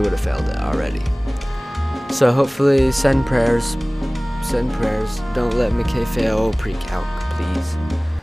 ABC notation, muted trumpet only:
X:1
M:4/4
L:1/16
Q:"Swing 16ths" 1/4=88
K:Eb
V:1 name="Muted trumpet"
G G3 z3 A8 z | B2 B4 z2 B3 A3 F2- | F E3 z3 E8 z |]